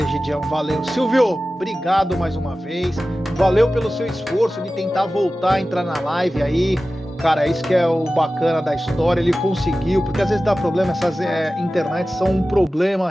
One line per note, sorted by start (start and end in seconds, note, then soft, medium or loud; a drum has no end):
0.00 0.35 F1 loud
0.00 0.45 F3 medium
0.00 0.45 C4 medium
0.00 0.46 D#4 medium
0.00 0.46 A4 medium
0.00 0.46 F5 medium
0.00 0.82 A5 loud
0.00 cajon bass loud
0.30 cajon slap soft
0.43 cajon bass medium
0.43 cajon slap soft
0.69 1.89 F3 medium
0.69 1.89 C4 medium
0.69 1.90 D#4 medium
0.69 0.75 G#4 medium
0.69 1.90 D#5 medium
0.69 cajon bass loud
0.77 1.93 A4 medium
0.88 1.74 A5 loud
0.88 cajon slap loud
1.30 cajon slap soft
1.56 cajon slap soft
1.69 cajon slap soft
1.74 2.95 F5 medium
1.98 muted fingered electric bass stroke medium
2.12 2.50 F1 loud
2.12 2.85 F3 medium
2.12 2.85 C4 medium
2.12 2.85 D#4 medium
2.12 2.86 A4 medium
2.12 2.86 F5 medium
2.12 cajon bass loud
2.54 cajon slap soft
2.83 2.96 F1 medium
2.83 cajon slap medium
2.96 3.36 A1 medium
2.96 3.33 F3 medium
2.96 3.33 C4 medium
2.96 3.33 D#4 medium
2.96 3.34 A4 medium
2.96 3.34 C5 loud
2.96 cajon slap loud
3.26 cajon slap loud
3.36 3.77 A#1 loud
3.36 4.80 A#2 medium
3.36 4.80 A#3 medium
3.36 6.32 A#3 medium
3.36 4.81 C#4 medium
3.36 6.32 C#4 medium
3.36 3.40 F5 medium
3.36 cajon bass loud
3.40 6.32 G#3 medium
3.40 4.81 G#4 medium
3.40 4.81 C5 loud
3.40 4.71 D#5 loud
3.68 cajon slap soft
3.81 4.15 F3 medium
3.81 4.15 G#3 medium
3.81 4.15 C#4 medium
3.81 cajon bass medium
3.81 cajon slap soft
4.08 cajon bass loud
4.27 cajon slap loud
4.49 4.62 G#3 medium
4.49 4.62 C4 medium
4.49 4.62 D#4 medium
4.68 4.83 C#5 loud
4.68 cajon slap soft
4.87 4.94 C#5 medium
4.92 5.47 F3 medium
4.92 5.47 C#4 medium
4.92 5.47 F4 medium
4.92 6.32 C5 medium
4.92 cajon slap soft
5.08 cajon slap soft
5.50 6.34 A#2 medium
5.50 6.35 A#3 medium
5.50 6.35 C#4 medium
5.50 6.35 G#4 medium
5.50 6.36 A#4 medium
5.50 cajon bass medium
5.95 cajon slap loud
6.34 7.11 B1 loud
6.34 7.22 B2 loud
6.34 10.12 A3 medium
6.34 7.22 B3 medium
6.34 10.12 B3 medium
6.34 7.22 D4 medium
6.34 10.12 D4 medium
6.34 7.22 A4 medium
6.34 7.23 C#5 loud
6.34 cajon slap soft
6.77 cajon bass loud
7.06 cajon slap soft
7.19 8.00 E5 medium
7.19 cajon bass medium
7.19 cajon slap soft
7.45 8.65 B2 medium
7.45 8.65 B3 medium
7.45 8.66 D4 medium
7.45 8.66 A4 medium
7.45 8.66 B4 medium
7.45 cajon bass medium
7.64 cajon slap loud
8.06 8.86 F#5 loud
8.06 cajon slap soft
8.33 cajon slap soft
8.46 cajon slap soft
8.75 muted fingered electric bass stroke soft
8.87 9.26 A1 medium
8.87 9.61 B2 medium
8.87 9.61 B3 medium
8.87 9.61 D4 medium
8.87 9.62 A4 medium
8.87 9.62 C#5 medium
8.87 cajon bass loud
9.33 10.13 G#5 loud
9.33 cajon slap loud
9.57 9.72 G#1 medium
9.57 cajon bass medium
9.71 10.16 G#1 medium
9.71 10.09 B2 medium
9.71 10.09 B3 medium
9.71 10.09 D4 medium
9.71 10.09 A4 medium
9.71 10.10 C#5 medium
9.71 cajon bass loud
10.14 10.53 A1 loud
10.14 11.56 A2 medium
10.14 11.57 G3 medium
10.14 12.67 A3 medium
10.14 11.56 A3 medium
10.14 11.56 C4 medium
10.14 11.57 B4 loud
10.14 cajon bass loud
10.18 11.43 G5 loud
10.44 cajon slap soft
10.57 10.91 F#3 medium
10.57 10.91 A3 medium
10.57 10.91 C#4 medium
10.57 cajon bass medium
10.57 cajon slap soft
10.84 cajon bass medium
11.02 cajon slap loud
11.25 11.38 G3 medium
11.25 11.38 B3 medium
11.25 11.38 D#4 medium
11.44 11.87 G5 medium
11.44 cajon slap soft
11.67 12.22 E3 medium
11.67 12.22 C4 medium
11.67 12.22 E4 medium
11.67 cajon slap soft
11.83 12.66 F#5 medium
11.83 cajon slap soft
12.12 muted fingered electric bass stroke medium
12.25 12.67 C2 medium
12.25 12.67 A2 medium
12.25 12.67 A3 medium
12.25 12.67 C4 medium
12.25 12.67 G4 medium
12.25 12.67 A4 medium
12.25 cajon bass medium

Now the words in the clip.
Egidião, valeu. Silvio, obrigado mais uma vez, valeu pelo seu esforço de tentar voltar a entrar na live aí. Cara, isso que é o bacana da história, ele conseguiu, porque às vezes dá problema, essas é, internets são um problema